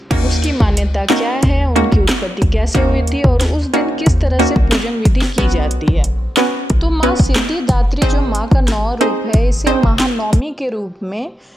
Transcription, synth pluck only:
0.11 A#3 C#4 D#4 F#4
1.10 A#3 C#4 D#4 F#4
1.76 A#3 C#4 D#4 F#4
2.74 A#3 C#4 D#4 F#4
3.73 A#3 C#4 D#4 F#4
4.39 A#3 C#4 D#4 F#4
5.38 B3 C#4 F#4 B4
6.37 B3 C#4 F#4 B4
7.03 B3 C#4 F#4 B4
8.02 C4 D#4 G#4 C5
9.01 C4 D#4 G#4 C5
9.66 C4 D#4 G#4 C5

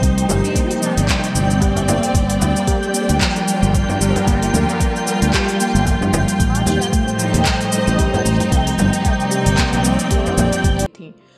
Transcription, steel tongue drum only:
0.03 G3
0.29 G4
0.55 A#3
0.82 F3
1.09 G3
1.35 G3
1.61 G4
1.88 A#3
2.14 G3
2.40 G3
2.68 G4
2.94 A#3
3.21 F3
3.48 G3
3.74 G3
4.00 G4
4.27 A#3
4.54 F3
4.81 G3
5.07 G3
5.34 G4
5.60 A#3
5.87 F3
6.40 G3
6.66 G4
6.93 A3
7.19 F3
7.46 G3
7.72 G3
7.99 G4
8.25 A3
8.52 F3
8.78 G3
9.05 G3
9.31 G4
9.58 A#3
9.84 F3
10.11 G4
10.37 F3
10.64 G4

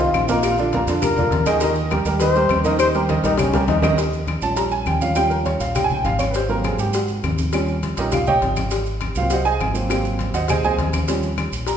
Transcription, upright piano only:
0.00 D#3 D#4 F4
0.29 A#2 A#3 A#4
0.59 D3 D4 F4
0.74 A#2 A#3 A#4
0.88 D3 D4 F4
1.17 D3 D4 F4
1.46 D#3 D#4 D#5
1.62 D#3 D#4 D#5
1.91 G3 G4 A#4
2.06 G3 G4 A#4
2.21 D#3 D#4 D#5
2.36 G3 G4 A#4
2.65 D#3 D#4 D#5
2.95 G3 G4 A#4
3.09 D#3 D#4 D#5
3.24 G3 G4 A#4
3.54 G3 G4 A#4
3.82 D#3 D#4 D#5
4.42 F3 G3 C#4 A5
4.56 A#5
4.72 G#5
4.87 G5
5.01 F3 G3 C#4 F5
5.15 F3 G3 C#4 G5
5.30 A#4
5.46 C#5
5.61 F5
5.75 G5
5.84 G#5
5.94 G5
6.05 F5
6.19 C#5
6.31 B4
6.35 C5
6.49 F#3 A#3 C4 A#4
6.64 G#4
6.79 G4
6.95 F#4
7.53 F3 G3 C#4
7.98 F3 G3 C#4 D#4 G4 A#4 D#5
8.14 F4 F5
8.27 G4 C#5 D#5 G5
9.17 F#3 A#3 C4 F4 F5
9.32 F#4 C5 D#5 F#5
9.45 G#4 C5 D#5 G#5
9.74 F#3 A#3 C4
9.90 F#3 A#3 C4
10.34 F#4 C5 D#5 F#5
10.50 G#4 C5 D#5 G#5
10.64 F#3 A#3 C4 G#4 C5 D#5 G#5
11.08 F3 G3 C#4
11.68 A#5

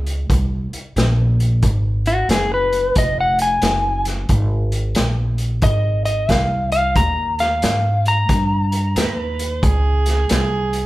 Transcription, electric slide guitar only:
2.07 F#4
2.31 G#4
2.54 B4
2.98 D#5
3.21 F#5
3.42 G#5
5.64 D#5
6.05 D#5
6.31 F5
6.72 F5
6.96 A#5
7.40 F5
8.08 A#5

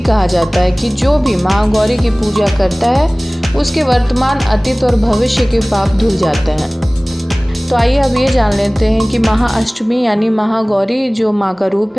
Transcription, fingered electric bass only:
0.05 G#1
0.77 C#2
1.99 D#2
2.71 E2
3.92 G#1
4.65 C#2
5.86 D#2
6.58 E2
7.79 G#1
8.52 C#2

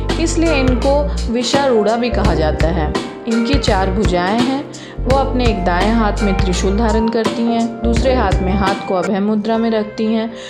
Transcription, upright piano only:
Already playing: A#3 D4 F4 A4
1.54 F4 D5
1.76 A4 F5
2.11 F4 D5
2.20 A#3 D4
2.26 D#4 F#4
2.36 G4
4.01 A#3 D4 D#4
4.06 F4
5.06 A#3 D4
5.12 F4 A4
7.25 F4 D5
7.47 A4 F5
7.83 F4 D5
7.92 A#3 D4
7.98 D#4 F#4
8.07 G4

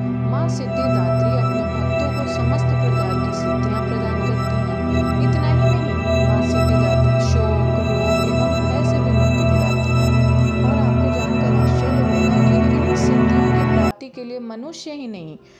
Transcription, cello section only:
Already playing: E3 G3 B3 G4
5.03 A3
9.57 E2
10.71 D3
11.26 F#4
11.38 B3

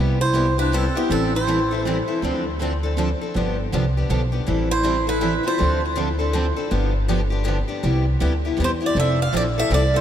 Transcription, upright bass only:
Already playing: C2
1.10 A1
2.23 D2
3.35 G1
3.73 C2
4.09 B1
4.48 A1
5.61 D2
6.71 G1
7.83 C2
8.21 D2
8.59 E2
8.95 F1
9.33 A#1
9.70 C2

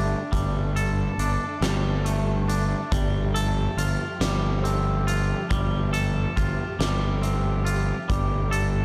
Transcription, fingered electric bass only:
Already playing: G1
0.32 G1
1.18 G1
1.61 G1
2.92 G1
3.77 G1
4.21 G1
5.51 G1
6.37 G1
6.79 G1
8.10 G1

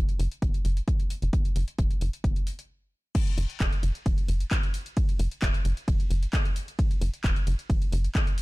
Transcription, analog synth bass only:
0.19 F#1
0.42 F#1
0.65 F#1
1.22 F#1
1.56 F#1
1.79 E1
2.01 F#1
2.24 F#1
3.38 F#1
3.60 E1
3.83 F#1
4.06 F#1
4.28 F#1
5.19 F#1
5.42 E1
5.65 F#1
5.88 F#1
6.10 F#1
7.01 F#1
7.24 E1
7.47 F#1
7.70 F#1
7.92 F#1

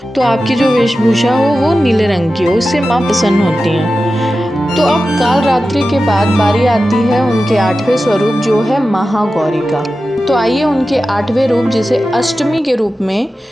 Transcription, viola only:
0.20 C4
0.40 A3
0.59 D4
0.78 C4
0.97 A#3
1.35 A3
1.54 G3
2.29 C4
2.47 F4
2.65 C4
2.84 F4
3.03 C4
3.22 F4
3.41 C4
3.59 F4
3.78 C4
3.97 F4
4.15 C4
4.33 F4
4.51 D3
4.70 F3
4.89 A3
5.07 D4
5.25 A3
5.44 F3
5.62 G3
5.80 A#3
5.98 D4
6.17 E4
6.35 D4
6.53 A#3
6.72 G#3
6.92 B3
7.10 F3
7.30 A3
7.49 A3
7.68 C#4
7.87 F3
8.06 A3
8.26 D4
8.46 F4
8.66 D4
8.85 A3
9.23 A4
9.42 F4
9.60 A#4
9.79 A4
9.98 G4
10.36 F4
10.54 D4
11.47 E4
11.66 C4
11.84 G4
12.04 F4
12.22 E4

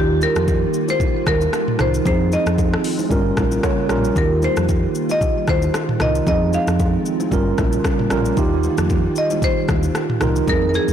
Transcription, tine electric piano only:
Already playing: D#3 D#4 F4 G4
1.78 D#3 D#4 F4 A#4
2.04 F3 C4 D#4 G#4
3.09 G3 C#4 F4 A#4
3.64 C#5
3.89 G3 C#4 F4 A#4
4.15 D#3 D#4 F4 G4
5.99 D#3 D#4 F4 A#4
6.26 F3 C4 D#4 G#4
7.31 G3 C#4 F4 A#4
8.10 G3 C#4 F4 A#4
8.36 D#3 D#4 F4 G4
10.20 D#3 D#4 F4 A#4
10.46 F3 C4 D#4 G#4

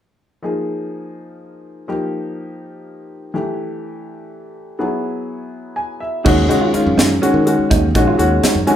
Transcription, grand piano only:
0.43 F3 A#3 D#4 G#4
1.88 F3 A#3 D#4 G4
3.34 E3 A3 D4 G4
4.79 F#3 B3 E4 G#4
5.76 G#5
6.00 E5
6.24 D#3 G#3 C#4 F#4
6.48 D#3 G#3 C#4 F#4
6.73 D#3 G#3 C#4 F4
7.22 D#3 G#3 C#4 F#4
7.46 D#3 G#3 C#4 F#4
7.94 D#3 G#3 C#4 F#4
8.17 D#3 G#3 C#4 F#4
8.67 D#3 G#3 C#4 F#4 G#5

